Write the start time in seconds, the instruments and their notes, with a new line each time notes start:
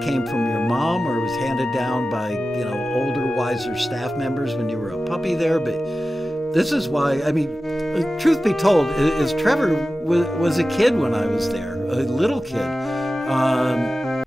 Already playing: bass clarinet A#2, tenor saxophone A#3, clarinet F4 F5
0.27 tenor saxophone D4, clarinet A#4 G#5
0.67 tenor saxophone A#3, clarinet F4 A#5
1.06 tenor saxophone D4, clarinet A#4
1.46 tenor saxophone A#3, clarinet F4
1.86 tenor saxophone D4, clarinet A#4
2.28 bass clarinet B2, tenor saxophone B3, clarinet G#4 D#5
2.72 tenor saxophone D#4, clarinet B4 G#5
3.15 bass clarinet A#2, tenor saxophone F#4, clarinet A#4
3.58 tenor saxophone D#4, clarinet F#4 F#5
3.99 tenor saxophone F4, clarinet G#4 F5
4.44 tenor saxophone D4, clarinet A#4 D5
4.89 bass clarinet D#3, tenor saxophone A#3, clarinet F#4 D#5
5.37 tenor saxophone D#4, clarinet A#4
5.84 tenor saxophone A#3, clarinet F#4
6.29 tenor saxophone D#4, clarinet A#4
6.73 tenor saxophone A#3, clarinet F#4
7.18 tenor saxophone D#4, clarinet A#4
7.62 bass clarinet D#3, tenor saxophone D#4
8.03 tenor saxophone F4, clarinet A#4 D#5
8.44 bass clarinet D#3, tenor saxophone G4
8.85 clarinet A#4 D#5
9.26 bass clarinet D#3, tenor saxophone D#4
9.64 clarinet A#4 D#5
10.05 bass clarinet G2, tenor saxophone D4, clarinet A#4 D#5
10.45 tenor saxophone C4, clarinet A#4 D#5
10.85 bass clarinet G2, tenor saxophone A#3
11.25 clarinet A#4 D#5
11.65 bass clarinet G2
12.05 clarinet A#4 D#5
12.44 bass clarinet C3, tenor saxophone C4
12.85 tenor saxophone D4, clarinet C5 G5
13.24 bass clarinet C3, tenor saxophone D#4
13.65 clarinet C5 G5
14.02 bass clarinet C3, tenor saxophone C4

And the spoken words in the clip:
came from your mom or was handed down by, you know, older, wiser staff members when you were a puppy there. But this is why, I mean, truth be told, is Trevor was, was a kid when I was there, a little kid, um,